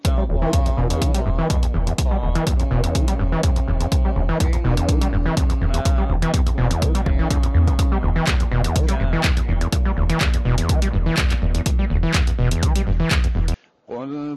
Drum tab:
HH |x---xx-xxx--xx-x|x--xxx-xxx--xx-x|x---xx-xxx--xx-x|x--xxx-xxx--xx-x|
CP |----------------|----------------|----------------|----------------|
BD |o---o---o---o---|o---o---o---o---|o---o---o---o---|o---o---o-o-o--o|

HH |x---xx-xxx--xx-x|x--xxx-xxx--xx-x|x---xx-xxx--xx-x|
CP |----x-------x---|----x-------xx--|----x-------x---|
BD |o---o---o---o---|o---o---o---o---|o---o---o---o---|